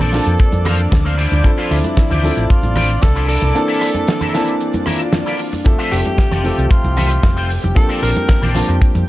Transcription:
Already playing: grand piano C4 D4 A5, analog synth pad D4 D5, tenor saxophone A4
0.00 fingered electric bass A#1, clean electric guitar A4 A#4 C5 D5, closed hi-hat, low conga, shaker
0.12 grand piano F3 A#3 C4 D4 A5, snare, open hi-hat, shaker
0.26 fingered electric bass F2, closed hi-hat, shaker
0.39 kick, closed hi-hat, shaker
0.52 fingered electric bass F2, closed hi-hat, high conga, shaker
0.65 clean electric guitar A4 A#4 C5 F5, cross-stick, open hi-hat, low conga, shaker
0.79 closed hi-hat, shaker
0.91 fingered electric bass D2, muted clean electric guitar stroke, kick, snare, closed hi-hat, high conga, shaker
1.05 clean electric guitar A4 A#4 C5 F5, closed hi-hat, shaker
1.17 clean electric guitar E4 F4 C5 D5, open hi-hat, shaker
1.32 fingered electric bass D2, closed hi-hat, high conga, shaker
1.44 grand piano F3 C4 D4 A4, kick, closed hi-hat, shaker
1.58 clean electric guitar E4 F4 C5 F5, closed hi-hat
1.71 fingered electric bass D2, tenor saxophone E4, cross-stick, open hi-hat, shaker
1.84 closed hi-hat, high conga, shaker
1.97 muted clean electric guitar stroke, kick, snare, closed hi-hat, shaker
2.10 fingered electric bass D2, clean electric guitar E4 F4 C5 D5, closed hi-hat, low conga, shaker
2.23 grand piano F3 C4 D4 A4, open hi-hat, high conga, shaker
2.37 fingered electric bass A1, closed hi-hat, shaker
2.50 tenor saxophone F4, kick, closed hi-hat, shaker
2.63 fingered electric bass A1, closed hi-hat, high conga, shaker
2.76 clean electric guitar E4 F4 C5 D5, cross-stick, open hi-hat, low conga, shaker
2.90 closed hi-hat, shaker
3.02 fingered electric bass C2, tenor saxophone A4, muted clean electric guitar stroke, kick, snare, closed hi-hat, high conga, shaker
3.15 clean electric guitar E4 F4 C5 D5, closed hi-hat, shaker
3.28 clean electric guitar E4 A4 A#4 D5, tenor saxophone A4, open hi-hat, shaker
3.42 fingered electric bass C2, closed hi-hat, high conga, shaker
3.54 grand piano E3 A#3 C4 D4 A5, closed hi-hat, shaker
3.68 clean electric guitar E4 A4 A#4 E5, closed hi-hat, shaker
3.81 cross-stick, open hi-hat, shaker
3.95 closed hi-hat, high conga, shaker
4.07 muted clean electric guitar stroke, snare, closed hi-hat, shaker
4.21 clean electric guitar E4 A4 A#4 E5, closed hi-hat, low conga, shaker
4.33 grand piano E3 A#3 C4 D4 A5, snare, open hi-hat, shaker
4.47 closed hi-hat, shaker
4.60 closed hi-hat, swell, shaker
4.74 closed hi-hat, high conga, shaker
4.86 clean electric guitar E4 A4 A#4 E5, cross-stick, open hi-hat, low conga, shaker
5.00 closed hi-hat, shaker
5.13 muted clean electric guitar stroke, snare, closed hi-hat, high conga, shaker
5.26 clean electric guitar E4 A4 A#4 D5, closed hi-hat, shaker
5.39 open hi-hat, shaker
5.52 muted clean electric guitar stroke, open hi-hat, high conga, shaker
5.65 grand piano F3 A3 C4 A4 E5, analog synth pad G4 G5, kick, closed hi-hat, shaker
5.78 clean electric guitar F4 A4 C5 E5, closed hi-hat
5.92 fingered electric bass F1, tenor saxophone G4, cross-stick, open hi-hat, shaker
6.05 closed hi-hat, high conga, shaker
6.18 muted clean electric guitar stroke, kick, snare, closed hi-hat, shaker
6.31 fingered electric bass F1, clean electric guitar F4 A4 C5 D5, closed hi-hat, low conga, shaker
6.44 grand piano F3 A3 C4 A4 E5, open hi-hat, shaker
6.58 fingered electric bass C2, closed hi-hat, shaker
6.70 tenor saxophone F4, kick, closed hi-hat, shaker
6.84 fingered electric bass C2, closed hi-hat, high conga, shaker
6.96 clean electric guitar F4 A4 C5 E5, cross-stick, open hi-hat, low conga, shaker
7.11 closed hi-hat, shaker
7.23 fingered electric bass F1, muted clean electric guitar stroke, kick, snare, closed hi-hat, high conga, shaker
7.37 clean electric guitar F4 A4 C5 G5, closed hi-hat, shaker
7.50 open hi-hat, shaker
7.63 fingered electric bass F1, muted clean electric guitar stroke, closed hi-hat, high conga, shaker
7.75 grand piano F3 A#3 C4 D4 A5, tenor saxophone A4, kick, closed hi-hat, shaker
7.89 clean electric guitar A4 A#4 C5 D5, closed hi-hat
8.02 fingered electric bass A#1, tenor saxophone A#4, cross-stick, open hi-hat, shaker
8.16 closed hi-hat, high conga, shaker
8.28 muted clean electric guitar stroke, kick, snare, closed hi-hat, shaker
8.42 fingered electric bass A#1, clean electric guitar A4 A#4 C5 D5, closed hi-hat, low conga, shaker
8.55 grand piano F3 A#3 C4 D4 A5, snare, open hi-hat, high conga, shaker
8.68 fingered electric bass F2, closed hi-hat, shaker
8.82 kick, closed hi-hat, shaker
8.95 fingered electric bass F2, closed hi-hat, high conga, shaker

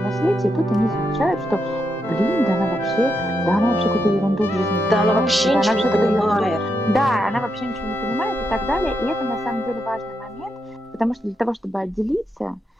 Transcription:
Already playing: tuba B2, trombone G3, flugelhorn G4, trumpet B4
0.53 trombone G3, flugelhorn D4, trumpet D5
0.90 tuba D3, flugelhorn F4
1.27 tuba C3, trombone E3, flugelhorn E4, trumpet C5
1.63 flugelhorn G4
2.01 tuba C3, trombone A3, flugelhorn E4, trumpet E5
2.41 trombone G3
2.78 tuba C3, trombone E3, trumpet G5
3.17 tuba F2
3.57 tuba F2, trombone F3, flugelhorn A4, trumpet D5
3.98 tuba D2
4.40 tuba G2, trombone G3, flugelhorn C5, trumpet D5
4.50 trumpet E5
4.57 trumpet D5
4.84 tuba F2
5.28 tuba E2, trombone G3, trumpet E5
5.73 tuba F2
6.19 tuba G2, trombone B3, flugelhorn G4, trumpet D5
6.69 tuba A2
7.20 tuba C3, trombone C4, flugelhorn G4, trumpet E5

